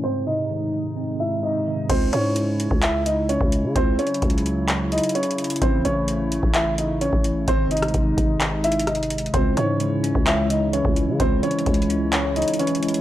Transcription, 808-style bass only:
X:1
M:4/4
L:1/16
Q:1/4=129
K:C#m
V:1 name="808-style bass" clef=bass
z16 | C,,2 G,,4- G,, C,,6 C,,2 C, | C,,2 z2 C,,6- C,, z4 z | A,,,2 A,,,4- A,,, A,,,6 A,,,3 |
G,,,4 G,,,2 G,,,8- G,,,2 | C,,2 G,,4- G,, C,,6 C,,2 C, | C,,2 z2 C,,6- C,, z4 z |]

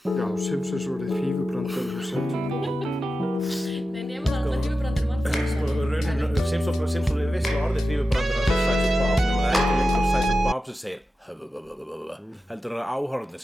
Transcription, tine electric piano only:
X:1
M:6/8
L:1/8
Q:3/8=57
K:F#m
V:1 name="Tine electric piano"
[F,EGA]2 z [F,EGA]2 z | [C,B,E=G]2 z [F,EG^A]2 z | [B,,A,Dc]2 z [B,,A,DA]2 z | [E,B,F=Gd]2 z [A,,A,Gc]2 z |
[F,EGAB]2 z [F,EGAc]2 z |]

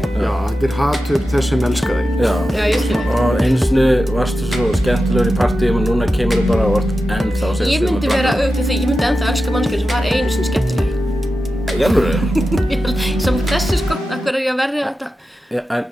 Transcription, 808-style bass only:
X:1
M:4/4
L:1/8
Q:1/4=134
K:Bm
V:1 name="808-style bass" clef=bass
B,,,4- B,,, B,,,3 | B,,,3 B,,,2 B,,,2 B,, | F,,,4- F,,, F,,,3 | F,,,3 F,,,2 F,,,3 |
B,,,4- B,,, B,,,3 | B,,,3 B,,,2 B,,,2 B,, | F,,,4- F,,, F,,,3 | F,,,3 F,,,2 F,,, z2 |]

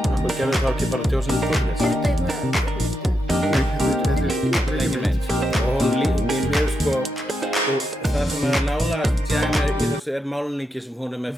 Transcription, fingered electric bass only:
X:1
M:4/4
L:1/16
Q:1/4=120
K:Cm
V:1 name="Fingered electric bass" clef=bass
C,, F,, z C, z2 B,,, z C,, z B,,,2 C,, z B,, z | C,, F,, z C, z2 B,,, z3 F,, G,, C,, z C,, z | C,, F,, z C, z2 B,,, z C,, z B,,,2 z2 B,, z | F,, B,, z F,,, z2 E,, z8 z |
C,, F,, z C, z2 B,,, z C,, z B,,,2 C,, z B,, z |]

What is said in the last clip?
Akkur gerðu þá ekki bara Josie and the Pussycats Er þetta hérna teiknumynd eða? Nei, þetta er, þetta er. Þetta er ekki mynd. sko. Og hún, mér er sko Sko, það sem er nálagast Jam er í þessu er málningi sem hún er með